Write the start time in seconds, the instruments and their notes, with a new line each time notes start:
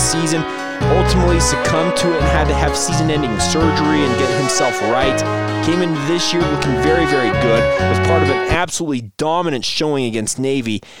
Already playing: trumpet D#4 F#4, cavaquinho F#4 B4 D#5 F#5
0.12 harpsichord D#4
0.35 trumpet C#4, cavaquinho F#4 B4 D#5 F#5
0.59 harpsichord F#5
0.81 upright bass B1, harpsichord D3, trumpet B3 G#4, cavaquinho D4 G#4 B4 D5
1.06 harpsichord G#3
1.16 trumpet A4
1.27 harpsichord B3, cavaquinho D4 G#4 B4 D5, trumpet B4
1.52 harpsichord D4, cavaquinho G#4 B4 D5
1.63 trumpet D5
1.74 cavaquinho D4 G#4 B4 D5, trumpet C#5
1.99 cavaquinho G#4 B4 D5, harpsichord G#5
2.09 trumpet B4
2.19 upright bass C#2, harpsichord F3, trumpet C#4 C#5, cavaquinho F4 G#4 C#5 F5
2.43 harpsichord G#3, trumpet G#4
2.68 harpsichord C#4, cavaquinho F4 G#4 C#5 F5
2.90 upright bass B1, harpsichord F4, cavaquinho G#4 C#5 F5
3.13 upright bass C#2, trumpet F4, cavaquinho F4 G#4 C#5 F5
3.38 upright bass F2, cavaquinho G#4 C#5 F5, harpsichord G#5
3.60 upright bass F#2, harpsichord F#3, trumpet F#4 A4, cavaquinho F#4 A4 C#5 F#5
3.85 harpsichord A3
3.98 trumpet B4
4.07 harpsichord C#4, cavaquinho F#4 A4 C#5, trumpet C#5
4.11 cavaquinho F#5
4.31 harpsichord F#4
4.44 trumpet E5
4.55 cavaquinho F#4 A4 C#5 F#5, trumpet F#5
4.78 cavaquinho A4 C#5 F#5, trumpet C#5, harpsichord A5
5.01 upright bass G#2, harpsichord D#3, cavaquinho D#4 G#4 C5 D#5, trumpet D#4 D#5
5.25 harpsichord G#3, trumpet G#4
5.48 harpsichord C4, cavaquinho D#4 G#4 C5 D#5
5.72 harpsichord D#4
5.91 trumpet D#4, cavaquinho D#4 G#4
5.95 trumpet D4, cavaquinho C5 D#5
6.19 trumpet D#4, harpsichord G#5
6.40 upright bass C#2, harpsichord F#3, cavaquinho F#4 A4 C#5 F#5, trumpet F#4
6.57 trumpet G#4
6.64 harpsichord A3, trumpet F#4
6.87 harpsichord C#4, cavaquinho F#4 A4 C#5 F#5
7.11 harpsichord F#4, cavaquinho A4 C#5 F#5
7.32 upright bass C#2, trumpet C#4 C#5, cavaquinho G#4 B4 C#5 F5
7.57 harpsichord B4
7.78 upright bass F#2, harpsichord A3, trumpet A3 F#4, cavaquinho A4 C#5 F#5 G#5
8.04 harpsichord C#4
8.26 harpsichord F#4, cavaquinho A4 C#5 F#5 G#5
8.49 upright bass A2, harpsichord G#4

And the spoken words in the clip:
season. Ultimately succumbed to it and had to have season-ending surgery and get himself right. Came into this year looking very, very good. Was part of an absolutely dominant showing against Navy.